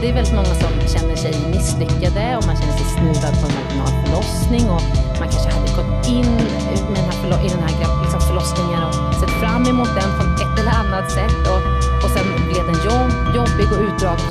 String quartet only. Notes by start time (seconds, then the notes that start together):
Already playing: E3 B4
2.05 F3 E4 A4
4.94 G3 D4 C5
7.83 F3
10.72 E3 B4
13.62 F3 E4 A4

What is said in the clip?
det är väldigt många som känner sig misslyckade och man känner sig snuvad på en vaginal förlossning och man kanske hade gått in med den här förlo- i den här liksom förlossningen och sett fram emot den på ett eller annat sätt. Och, och sen blev den jobb, jobbig och utdragen och